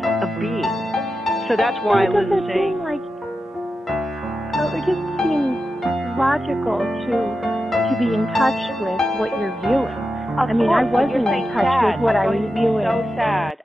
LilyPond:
<<
  \new Staff \with { instrumentName = "Upright piano" } { \time 3/4 \key d \minor \tempo 4 = 93 << { e''4 a''8 g''8 a''8 g''8 | f''4 r2 | e''4 a''4 g''4 | f''2~ f''8 r8 |
e''4 a''4 g''4 | f''2 r8 g''8 | \key f \major f''8. e''8. f''8 e''8 d''8 | } \\ { r2. | r2. | r2. | r4. d''8 f''8 f''8 |
r2. | r4. d''16 f''16 g''8 a''8 | r2. | } >> }
  \new Staff \with { instrumentName = "Upright piano" } { \clef bass \time 3/4 \key d \minor a,8 e8 a8 cis'8 e'8 cis'8 | bes,8 f8 des'8 f'8 bes'8 f'8 | d,8 a,8 d8 f8 a8 f8 | f,8 c8 f8 a8 c'8 a8 |
a,8 e8 a8 cis'8 e'8 cis'8 | d,8 a,8 d8 f8 a8 f8 | \key f \major f,8 d8 a8 d8 a8 d8 | }
>>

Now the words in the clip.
of being. So that's why well, Liz is saying, like, uh, it just seems logical to to be in touch with what you're viewing. Of I mean, course, I wasn't in touch sad. with what I'm I going was to be viewing. so sad.